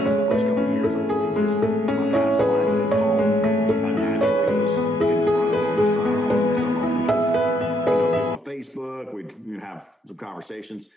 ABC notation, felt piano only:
X:1
M:4/4
L:1/8
Q:1/4=115
K:A
V:1 name="Felt piano"
c B2 A3 A2 | c B2 c3 A2 | c B2 G3 G2 | B3 e3 B2 |]